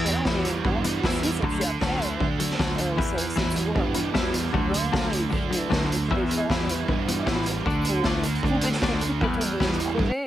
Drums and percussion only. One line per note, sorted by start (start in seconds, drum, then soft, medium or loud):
0.06 closed hi-hat medium
0.25 kick medium
0.25 snare medium
0.45 closed hi-hat medium
0.65 kick loud
0.84 closed hi-hat medium
1.04 kick medium
1.04 snare medium
1.23 closed hi-hat medium
1.42 kick medium
1.61 closed hi-hat medium
1.81 kick medium
1.81 snare medium
2.02 closed hi-hat medium
2.20 kick medium
2.40 closed hi-hat medium
2.50 snare soft
2.59 kick medium
2.59 snare medium
2.78 closed hi-hat medium
2.98 kick medium
3.18 closed hi-hat medium
3.37 kick loud
3.37 snare medium
3.56 closed hi-hat medium
3.76 kick loud
3.94 closed hi-hat medium
4.15 kick loud
4.15 snare medium
4.34 closed hi-hat medium
4.54 kick medium
4.74 closed hi-hat medium
4.94 kick medium
4.94 snare medium
5.13 closed hi-hat medium
5.33 kick loud
5.52 closed hi-hat medium
5.72 kick medium
5.72 snare medium
5.92 closed hi-hat medium
6.11 kick medium
6.31 closed hi-hat medium
6.50 kick medium
6.50 snare medium
6.69 closed hi-hat medium
6.88 kick loud
7.08 closed hi-hat medium
7.27 kick medium
7.27 snare medium
7.46 closed hi-hat medium
7.66 kick medium
7.85 closed hi-hat medium
8.04 kick loud
8.04 snare loud
8.23 closed hi-hat medium
8.43 kick loud
8.61 closed hi-hat medium
8.72 snare soft
8.82 kick medium
8.82 snare loud
9.01 closed hi-hat medium
9.21 kick medium
9.41 closed hi-hat medium
9.60 kick loud
9.60 snare loud
9.80 closed hi-hat medium
9.99 kick loud